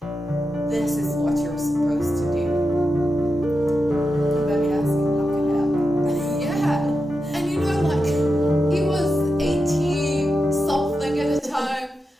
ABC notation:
X:1
M:4/4
L:1/16
Q:1/4=63
K:Bb
V:1 name="Alto flute"
z4 D4 F6 B2 | A4 G4 F2 D4 z2 | A6 G2 F2 G4 A2 |]
V:2 name="Harp" clef=bass
B,,, D, D A, D, A, D A, F,, D, D A, D, A, D A, | B,,, D, D A, D, A, D A, B,,, D, D A, D, A, D A, | F,, E, D G, E, G, D G, E,, E, D G, E, G, D G, |]